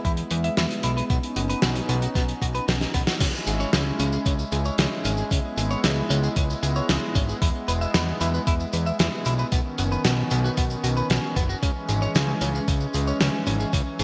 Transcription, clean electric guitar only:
0.05 0.11 E4 medium
0.31 0.35 B4 medium
0.44 0.54 E5 medium
0.57 0.64 E4 medium
0.84 0.90 E4 loud
0.97 1.03 B4 medium
1.10 1.17 B3 medium
1.36 1.40 F#4 medium
1.49 1.59 B4 medium
1.63 1.69 B3 medium
1.89 1.96 B3 loud
2.02 2.09 F#4 medium
2.15 2.22 B3 medium
2.42 2.46 F#4 medium
2.55 2.65 B4 medium
2.68 2.74 B3 medium
2.94 3.01 B3 loud
3.07 3.14 F#4 medium
3.21 3.27 C#4 medium
3.47 3.51 G#4 medium
3.60 3.70 C#5 medium
3.73 3.80 C#4 medium
4.00 4.06 C#4 loud
4.13 4.19 G#4 medium
4.26 4.33 C#4 medium
4.52 4.56 G#4 medium
4.66 4.75 C#5 medium
4.79 4.85 C#4 medium
5.05 5.12 C#4 loud
5.18 5.25 G#4 medium
5.31 5.38 C#4 medium
5.58 5.61 G#4 medium
5.71 5.81 C#5 medium
5.84 5.90 C#4 medium
6.10 6.17 C#4 loud
6.23 6.30 G#4 medium
6.36 6.43 C#4 medium
6.63 6.67 G#4 medium
6.76 6.86 C#5 medium
6.89 6.96 C#4 medium
7.15 7.22 C#4 loud
7.29 7.35 G#4 medium
7.42 7.48 E4 medium
7.68 7.72 B4 medium
7.81 7.91 E5 medium
7.94 8.01 E4 medium
8.21 8.27 E4 loud
8.34 8.40 B4 medium
8.47 8.54 E4 medium
8.73 8.77 B4 medium
8.86 8.96 E5 medium
9.00 9.06 E4 medium
9.26 9.32 E4 loud
9.39 9.46 B4 medium
9.52 9.59 B3 medium
9.79 9.83 F#4 medium
9.92 10.02 B4 medium
10.05 10.11 B3 medium
10.31 10.38 B3 loud
10.44 10.51 F#4 medium
10.57 10.64 B3 medium
10.84 10.88 F#4 medium
10.97 11.07 B4 medium
11.10 11.17 B3 medium
11.36 11.43 B3 loud
11.49 11.56 F#4 medium
11.63 11.69 C#4 medium
11.89 11.93 G#4 medium
12.02 12.12 C#5 medium
12.15 12.22 C#4 medium
12.42 12.48 C#4 loud
12.55 12.61 G#4 medium
12.68 12.75 C#4 medium
12.94 12.98 G#4 medium
13.08 13.17 C#5 medium
13.21 13.27 C#4 medium
13.47 13.53 C#4 loud
13.60 13.67 G#4 medium
13.73 13.80 C#4 medium
14.00 14.03 G#4 medium

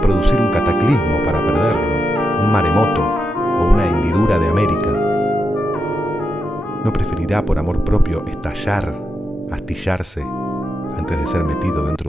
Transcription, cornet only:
0.08 0.93 G4 loud
0.92 1.32 A#4 loud
1.33 1.56 G4 medium
1.55 1.76 G#4 medium
1.74 2.18 A#4 loud
2.17 2.98 G4 loud
2.96 3.18 F4 medium
3.16 3.34 D#4 medium
3.35 3.76 F4 medium
3.74 3.95 G#4 medium
3.93 4.14 A#4 medium
4.13 4.54 C5 medium
4.53 4.75 D5 medium
4.74 4.96 D#5 medium
4.94 5.38 F5 medium
5.55 5.77 D5 medium
5.75 6.21 A#4 medium
6.20 6.44 G#4 medium
6.42 6.64 F4 medium
6.63 7.22 G#4 medium
7.52 9.26 G4 soft
10.19 10.64 F4 medium
10.63 10.86 G4 medium
10.84 11.06 G#4 medium
11.04 11.27 A#4 medium
11.26 11.47 D5 medium
11.46 11.69 C5 medium
11.67 11.89 D5 medium
11.88 11.96 D#5 medium

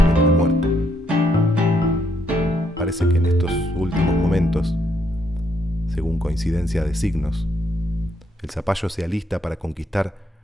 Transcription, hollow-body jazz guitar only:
0.00 0.57 E3 medium
0.00 0.58 A3 medium
0.00 0.58 D4 medium
0.00 0.58 G4 medium
0.15 0.59 C5 medium
1.09 1.43 E3 medium
1.09 1.43 A3 medium
1.09 1.43 D4 medium
1.09 1.44 G4 medium
1.57 1.90 E3 medium
1.57 1.91 A3 medium
1.57 1.91 D4 medium
1.57 1.91 G4 medium
2.28 2.62 E3 medium
2.28 2.62 A3 medium
2.28 2.62 D4 medium
2.28 2.63 G4 medium
3.48 3.92 G5 medium
3.92 8.14 E3 medium
3.92 8.16 A3 medium
3.96 8.18 D4 medium
3.96 8.20 G4 medium

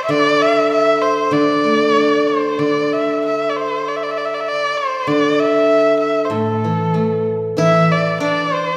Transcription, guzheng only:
0.08 1.30 D3 medium
1.31 2.58 D3 medium
1.64 2.92 A3 soft
1.96 3.24 D4 soft
2.59 4.47 D3 medium
5.07 6.30 D3 medium
6.30 8.20 A2 medium
6.64 7.55 E3 soft
6.94 8.21 A3 soft
7.57 8.76 E3 medium

